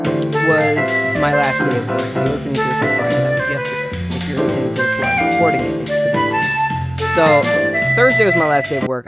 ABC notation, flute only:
X:1
M:4/4
L:1/8
Q:"Swing" 1/4=216
K:Ddor
V:1 name="Flute"
z2 A2 f e3 | d c2 z4 z | z2 A2 e d3 | c B2 z4 z |
z2 c2 g f3 | z2 d2 b a3 | z2 A2 f d2 e- | e6- e z |]